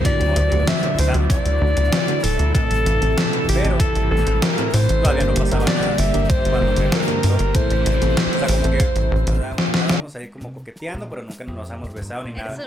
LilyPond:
<<
  \new Staff \with { instrumentName = "Alto saxophone" } { \time 4/4 \key d \minor \tempo 4 = 96 d''4 e''8 c''8 d''4. a'8 | a'4. g'8 a'8 a'8 bes'8 c''8~ | c''8 r8 d''8 e''8 c''4 bes'4 | c''2. r4 | }
  \new Staff \with { instrumentName = "FM electric piano" } { \time 4/4 \key d \minor <d a d' e' fis'>8. <d a d' e' fis'>16 r8. <d a d' e' fis'>16 r8 <d a d' e' fis'>16 r8 <d a d' e' fis'>16 r8 | <a, a c' e' a'>8. <a, a c' e' a'>16 r8. <a, a c' e' a'>16 r8 <a, a c' e' a'>16 r8 <a, a c' e' a'>16 r8 | <g, bes d' g' bes'>8. <g, bes d' g' bes'>16 r8. <g, bes d' g' bes'>16 r8 <g, bes d' g' bes'>16 r8 <g, bes d' g' bes'>16 r8 | <a, a c' e' a'>8. <a, a c' e' a'>16 r8. <a, a c' e' a'>16 r2 | }
  \new Staff \with { instrumentName = "Supersaw synth" } { \clef bass \time 4/4 \key d \minor << { e'1~ | e'1 | <bes g'>1 | <a e'>2. r4 | } \\ { <d fis>1 | <c e>1 | <d g>1 | <c e>2. r4 | } >> }
  \new Staff \with { instrumentName = "Analog synth bass" } { \clef bass \time 4/4 \key d \minor r16 d,16 d,16 d,16 r8 d,16 d,16 r16 d,16 d,16 d,16 r8 d,,16 d,16 | r16 a,,16 a,,16 a,,16 r8 a,,16 a,,16 r16 a,,16 a,,16 a,,16 r8 a,16 a,,16 | r16 g,,16 g,,16 g,,16 r8 g,,16 g,,16 r16 g,,16 g,,16 g,,16 r8 g,16 g,,16 | r16 a,,16 a,,16 a,,16 r8 a,,16 a,,16 r16 a,,16 a,,16 a,,16 r4 | }
  \new DrumStaff \with { instrumentName = "Drums" } \drummode { \time 4/4 <hh bd>16 hh16 hh16 hh16 <hh sn>16 hh16 hho16 hh16 <hh bd>16 hh8 hh16 <hh sn>16 hh16 hho16 hh16 | <hh bd>16 hh16 hh16 hh16 <hh sn>16 hh16 hho16 hh16 <hh bd>16 hh8 hh16 <hh sn>16 hh16 hho16 hh16 | <hh bd>16 hh16 hh16 hh16 <hh sn>16 hh16 hho16 hh16 <hh bd>16 hh8 hh16 <hh sn>16 hh16 hho16 hh16 | <hh bd>16 hh16 hh16 hh16 <hh sn>16 hh16 hho16 hh16 <hh bd>16 hh8 hh16 r16 sn16 sn16 sn16 | }
>>